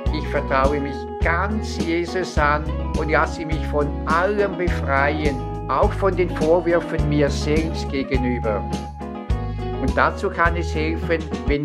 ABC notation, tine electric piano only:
X:1
M:4/4
L:1/8
Q:1/4=104
K:G#m
V:1 name="Tine electric piano"
[A,B,F] [A,B,F]3 z [A,B,F] z [A,B,F] | [E,B,D] [E,B,D]3 z [E,B,F] z [E,B,D] | [E,B,D] [E,B,D]3 z [E,B,D] z [E,B,D] | [_A,B,=F] [A,B,F]3 z [A,B,F] z [A,B,F] |
[A,B,F] [A,B,F]3 z [A,B,F] z [A,B,F] |]